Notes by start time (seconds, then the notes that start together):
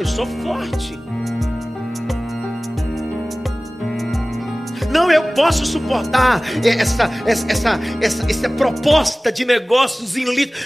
Already playing: A#3 D#4 G4 F6
0.04 D#2 D#3, kick, cabasa
0.24 cabasa
0.39 A#3
0.73 G4, kick, cross-stick, cabasa
0.92 cabasa
1.07 A#2 A#3
1.27 cabasa
1.41 D#4, kick, cabasa
1.61 cabasa
1.75 A#2 G4
1.95 cabasa
2.09 A#3, kick, cross-stick, cabasa
2.29 cabasa
2.43 G4
2.63 cabasa
2.77 D#2 D#3, kick, cabasa
2.97 cabasa
3.11 G#3
3.31 cabasa
3.45 G#4, kick, cross-stick, cabasa
3.65 cabasa
3.79 A#2 G#3
3.99 cabasa
4.13 C4, kick, cabasa
4.33 cabasa
4.48 G#4
4.67 cabasa
4.82 G#3, kick, cross-stick, cabasa
5.09 cabasa
5.16 G#4
5.36 cabasa
5.50 D#2 D#3, kick, cabasa
5.70 cabasa
5.84 G#3
6.04 cabasa
6.18 G#4, kick, cross-stick, cabasa
6.38 cabasa
6.53 A#2 G#3
6.63 cabasa
6.86 C4, kick, cabasa
7.06 cabasa
7.20 D#2 G#4
7.40 cross-stick, cabasa
7.55 G#3, kick, cross-stick, cabasa
7.74 cabasa
7.88 G#4
8.22 D#2 D#3, kick, cabasa
8.42 cabasa
8.57 A#3
8.76 cabasa
8.90 G4, kick, cross-stick, cabasa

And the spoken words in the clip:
Eu sou forte. Não, eu posso suportar essa, essa, essa, essa, proposta de negócios em litro.